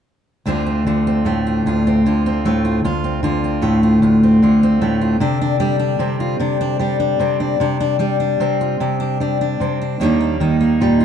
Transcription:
0.46 D2 D3 A3 C4 F4
0.66 C4
0.87 D3 F4
1.07 C4
1.25 A2 A3
1.47 F4
1.66 D2 F4
1.87 C4
2.06 D3 F4
2.26 C4
2.45 A2 A3
2.65 F4
2.84 D2 F4
3.04 C4
3.23 D3 F4
3.44 C4
3.62 A2 A3
3.83 F4
4.02 D2 F4
4.23 C4
4.42 D3 F4
4.63 C4
4.81 A2 A3
5.01 F4
5.20 C3 D4
5.41 D4
5.60 G3 D4
5.79 D4
5.99 C3 C4
6.20 F4
6.40 C3 D4
6.61 D4
6.79 G3 D4
7.00 D4
7.19 C3 C4
7.40 D4
7.60 C3 D4
7.80 D4
7.99 G3 D4
8.20 D4
8.40 C3 C4
8.61 F4
8.80 C3 D4
9.00 D4
9.20 G3 D4
9.41 D4
9.60 C3 C4
9.82 D4
10.00 D#2 D#3 G3 A#3 D4
10.20 A#3
10.40 D#3 D#4
10.60 A#3
10.81 A#2 G3
11.00 F4

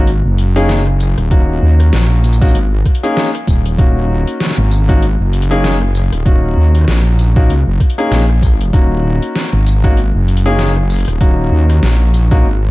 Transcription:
Already playing: G#1
0.07 closed hi-hat
0.25 F#1
0.38 closed hi-hat
0.56 A#3 C#4 D#4 G#4, closed hi-hat
0.69 snare, closed hi-hat
0.87 cross-stick
1.00 closed hi-hat, tambourine
1.18 D#1, cross-stick, closed hi-hat
1.31 A#3 C#4 D#4 F#4, kick, closed hi-hat
1.62 D#2
1.80 cross-stick, closed hi-hat
1.93 A#1, snare, closed hi-hat
2.24 closed hi-hat, tambourine
2.33 tambourine
2.41 A#3 C#4 D#4 F#4, kick, closed hi-hat, tambourine
2.48 tambourine
2.55 G#1, closed hi-hat
2.86 kick, cross-stick, closed hi-hat
2.95 closed hi-hat
3.03 A#3 C#4 D#4 G#4, closed hi-hat
3.17 snare
3.35 cross-stick, closed hi-hat
3.47 D#1, kick, closed hi-hat, tambourine
3.66 closed hi-hat
3.78 D#1 A#3 C#4 D#4 F#4, kick, closed hi-hat
4.27 closed hi-hat
4.40 snare, closed hi-hat
4.46 snare
4.51 snare
4.58 G#1
4.71 tambourine
4.89 A#3 C#4 D#4 F#4, kick, closed hi-hat
5.02 closed hi-hat
5.20 F#1
5.33 closed hi-hat
5.42 closed hi-hat
5.51 A#3 C#4 D#4 G#4, closed hi-hat
5.64 snare, closed hi-hat
5.82 cross-stick
5.95 closed hi-hat, tambourine
6.12 D#1, cross-stick, closed hi-hat
6.26 A#3 C#4 D#4 F#4, kick, closed hi-hat
6.57 D#2
6.75 cross-stick, closed hi-hat
6.78 cross-stick
6.81 cross-stick
6.84 A#1, cross-stick, snare, closed hi-hat
7.19 closed hi-hat, tambourine
7.36 A#3 C#4 D#4 F#4, kick
7.49 C#2, closed hi-hat
7.67 F#1
7.80 kick, cross-stick, closed hi-hat
7.90 closed hi-hat
7.98 A#3 C#4 D#4 G#4, closed hi-hat
8.11 A#1, snare, closed hi-hat
8.29 cross-stick
8.42 kick, closed hi-hat, tambourine
8.61 closed hi-hat
8.73 D#1 A#3 C#4 D#4 F#4, kick, closed hi-hat
9.22 closed hi-hat
9.36 snare, closed hi-hat
9.53 G#1
9.66 closed hi-hat, tambourine
9.84 A#3 C#4 D#4 F#4, kick, closed hi-hat
9.97 closed hi-hat
10.15 F#1
10.28 closed hi-hat
10.37 closed hi-hat
10.46 A#3 C#4 D#4 G#4, closed hi-hat
10.59 snare, closed hi-hat
10.77 cross-stick
10.90 closed hi-hat, tambourine
10.93 closed hi-hat
10.96 closed hi-hat
10.99 closed hi-hat
11.05 D#1, cross-stick, closed hi-hat
11.08 closed hi-hat
11.21 A#3 C#4 D#4 F#4, kick, closed hi-hat
11.52 D#2
11.70 cross-stick, closed hi-hat
11.83 A#1, snare, closed hi-hat
12.14 closed hi-hat, tambourine
12.31 A#3 C#4 D#4 F#4, kick, closed hi-hat
12.44 G#1

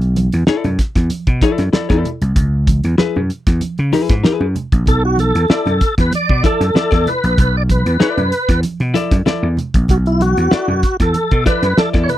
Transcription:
Already playing: B1
0.01 closed hi-hat
0.16 closed hi-hat, high conga
0.32 E2, closed hi-hat
0.47 E4 A4 D5, muted slap bass stroke, snare, muted conga
0.64 F#2, closed hi-hat, low conga
0.79 kick, snare, closed hi-hat
0.95 E2, kick, snare, closed hi-hat
1.10 muted slap bass stroke, closed hi-hat, high conga
1.27 B2, kick, closed hi-hat, muted conga
1.41 E4 A4 D5, kick, snare, closed hi-hat, high conga
1.58 F#2, snare, closed hi-hat
1.73 E4 A4 D5, muted slap bass stroke, snare, high conga
1.89 E2 E4 A4 D5, kick, snare, closed hi-hat, muted conga
2.05 closed hi-hat, low conga
2.21 C2, closed hi-hat
2.36 C#2, kick, closed hi-hat, low conga
2.67 kick, closed hi-hat, high conga
2.84 E2, closed hi-hat
2.98 E4 G#4 B4, muted slap bass stroke, snare, muted conga, high conga
3.16 F#2, low conga
3.30 closed hi-hat
3.47 E2, kick, snare, closed hi-hat
3.61 muted slap bass stroke, closed hi-hat, muted conga, high conga
3.78 C#3, closed hi-hat, muted conga
3.92 E4 G#4 B4, snare, open hi-hat, high conga
4.09 G#2, kick, snare, closed hi-hat
4.23 E4 G#4 B4, muted slap bass stroke, snare, high conga
4.40 F#2, muted conga
4.55 closed hi-hat, low conga
4.72 A#1, kick, closed hi-hat
4.86 B1 A4, kick, closed hi-hat, muted conga, low conga
5.05 F#4
5.17 A4, closed hi-hat, high conga
5.35 E2, closed hi-hat
5.48 E4 A4 D5, muted slap bass stroke, snare, muted conga
5.66 F#2, closed hi-hat, muted conga, low conga
5.81 kick, snare, closed hi-hat
5.98 E2 B4, kick, snare, closed hi-hat
6.12 D5, muted slap bass stroke, closed hi-hat, muted conga, high conga
6.29 B2, kick
6.43 E4 A4 D5, kick, snare, closed hi-hat, high conga
6.60 F#2, snare, closed hi-hat
6.74 E4 A4 D5, muted slap bass stroke, snare, high conga
6.91 E2 E4 A4 D5, kick, snare, closed hi-hat
7.06 B4, closed hi-hat, low conga
7.24 A#1, closed hi-hat
7.37 B1 B4, kick, closed hi-hat, muted conga, low conga
7.57 D5
7.69 B4, kick, closed hi-hat, high conga
7.86 E2, closed hi-hat
8.00 E4 A4 D5, muted slap bass stroke, snare
8.17 F#2, closed hi-hat, muted conga, low conga
8.32 closed hi-hat
8.49 E2, kick, snare, closed hi-hat
8.63 muted slap bass stroke, closed hi-hat, muted conga, high conga
8.80 B2, closed hi-hat
8.94 E4 A4 D5, snare, closed hi-hat, high conga
9.11 F#2, kick, snare, closed hi-hat
9.26 E4 A4 D5, muted slap bass stroke, snare, muted conga, high conga
9.43 E2
9.57 closed hi-hat, low conga
9.74 A#1, kick, closed hi-hat
9.88 B1 F#4, kick, closed hi-hat, muted conga, low conga
10.06 E4, closed hi-hat
10.20 F#4, closed hi-hat, high conga
10.37 E2, closed hi-hat
10.51 E4 A4 D5, muted slap bass stroke, snare
10.68 F#2, low conga
10.83 kick, snare, closed hi-hat
11.00 E2 A4, kick, snare, closed hi-hat
11.14 muted slap bass stroke, closed hi-hat, high conga
11.31 B2, kick, closed hi-hat
11.45 E4 A4 B4 D5, kick, snare, closed hi-hat, high conga
11.62 F#2, snare, closed hi-hat
11.78 E4 A4 D5, muted slap bass stroke, snare, muted conga, high conga
11.93 E2 E4 A4 D5, kick, snare, muted conga
12.04 C#5
12.08 B4, closed hi-hat, low conga

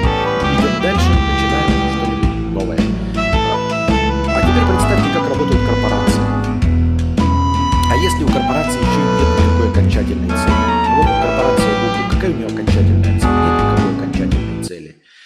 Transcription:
0.03 A1 A2 E3 G3 B3 C#4 G4 A4, kick, ride
0.26 B4
0.40 C#2 G4, snare, ride
0.58 D2 A2 F#3 E4, snare, ride
0.80 G4
0.95 E2 A2 F#3 G4, ride
1.13 C#2 A2 E3, kick, ride
1.48 G3 B3 C#4 G4, snare, ride
1.68 C#2 A2 E3, kick, snare, ride
2.05 A2 E3, ride
2.23 A1 A2 E3, kick, ride
2.60 ride
2.78 A1 A2 F#3, snare, ride
3.14 A2 F#3 E5, snare, ride
3.33 A1 A2 E3 A4, kick, snare, ride
3.55 B4
3.69 E5, snare, ride
3.88 C#2 A2 E3 A4, kick, snare, ride
4.10 B4
4.24 A2 E3 E5, ride
4.41 E1 E2 B2 G#3 D4 F#4 G#4, kick, ride
4.46 G4
4.65 B4
4.79 G#1, snare, ride
4.84 E5
4.97 A1 E2 C#3, snare, ride
5.02 G4
5.21 B4
5.34 B1 E2 C#3, ride
5.39 B4
5.52 G#1 E2 B2, kick, snare, ride
5.88 G#3 D4 F#4 G#4, ride
6.07 G#1 E2 B2, kick, snare, ride
6.44 E2 B2, ride
6.62 E1 E2 B2, kick, ride
6.99 ride
7.17 E1 E2 C#3 B5, snare, ride
7.54 E2 C#3, snare, ride
7.72 E1 E2 B2, kick, snare, ride
8.09 ride
8.27 A1 E2 B2, kick, snare, ride
8.32 G5
8.50 E5
8.64 E2 B2, ride
8.68 B4
8.82 B1 B2 F#3 A3 C#4 D#4 A4, kick, ride
8.87 B4
9.19 D#2, snare, ride
9.37 E2 B2 G#3, snare, ride
9.74 F#2 B2 G#3, snare, ride
9.93 D#2 B2 F#3, kick, ride
10.28 A3 C#4 D#4 A4, snare, ride
10.47 D#2 B2 F#3 B5, kick, snare, ride
10.69 A#5
10.84 B2 F#3 A5, ride
11.02 A1 A2 E3 B3 C#4 G4 B4, kick, ride
11.06 G5
11.23 E5
11.39 B4, snare, ride
11.57 A1 A2 F#3 G4, snare, ride
11.94 A2 F#3, snare, ride
12.12 A1 A2 E3, kick, snare, ride
12.49 ride
12.67 F#1 A2 E3, kick, snare, ride
13.03 A2 E3, ride
13.21 E1 E2 B2 G#3 D4 F#4 G#4, kick, ride
13.59 G#1, ride
13.77 A1 E2 C#3, snare, ride
14.13 B1 E2 C#3, snare, ride
14.31 A1 A2 E3, kick, snare, ride

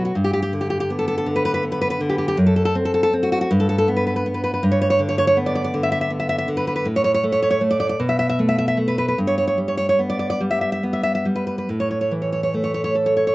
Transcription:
Already playing: B2 F#3
0.05 F#4
0.15 G2
0.24 G4
0.33 G4
0.42 G4
0.53 D3
0.61 G4
0.70 G4
0.80 G4
0.90 B3
0.99 A4
1.08 A4
1.18 A4
1.26 D3
1.36 B4
1.45 B4
1.54 B4
1.63 B3
1.72 B4
1.81 B4
1.90 B4
2.01 D3
2.09 G4
2.18 G4
2.28 G4
2.37 F#2
2.46 A4
2.56 A4
2.65 A4
2.75 C4
2.85 A4
2.94 A4
3.03 A4
3.13 C4
3.23 F#4
3.32 F#4
3.41 F#4
3.51 G2
3.60 A4
3.69 A4
3.78 A4
3.88 B3
3.97 B4
4.07 B4
4.16 B4
4.26 B3
4.34 B4
4.44 B4
4.54 B4
4.63 G2
4.71 C#5
4.82 C#5
4.90 C#5
4.99 D3
5.09 C#5
5.18 C#5
5.27 C#5
5.37 B3
5.46 D5
5.55 D5
5.64 D5
5.74 D3
5.83 E5
5.92 E5
6.01 E5
6.10 B3
6.20 E5
6.29 E5
6.38 E5
6.48 D3
6.57 B4
6.67 B4
6.76 B4
6.85 A2
6.96 C#5
7.04 C#5
7.14 C#5
7.23 A3
7.32 C#5
7.42 C#5
7.51 C#5
7.61 A3
7.71 D5
7.80 D5
7.89 D5
8.00 B2
8.09 E5
8.19 E5
8.29 E5
8.39 A3
8.49 E5
8.58 E5
8.68 E5
8.77 A3
8.88 B4
8.98 B4
9.08 B4
9.18 G2
9.27 C#5
9.38 C#5
9.47 C#5
9.58 G3
9.68 C#5
9.77 C#5
9.89 C#5
9.99 B3
10.10 D5
10.19 D5
10.30 D5
10.40 G3
10.51 E5
10.61 E5
10.72 E5
10.83 B3
10.93 E5
11.03 E5
11.15 E5
11.25 G3
11.35 B4
11.47 B4
11.58 B4
11.69 A2
11.80 C#5
11.91 C#5
12.01 C#5
12.11 E3
12.22 C#5
12.32 C#5
12.43 C#5
12.54 A3
12.64 C#5
12.74 C#5
12.84 C#5
12.95 A4
13.06 C#5
13.17 C#5
13.27 C#5

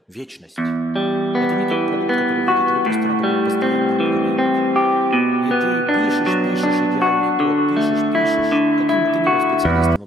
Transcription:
0.58 E2
0.96 G3
1.35 B3
1.71 E3
2.09 B3
2.48 F#4
2.86 A2
3.23 G3
3.62 C4
4.00 E3
4.38 C4
4.76 G4
5.13 B2
5.51 B3
5.89 D4
6.26 F#3
6.63 D4
7.02 F#4
7.40 D3
7.76 A3
8.15 E4
8.52 D3
8.89 E4
9.27 F#4
9.64 E2 G3 E4 B4 F#5

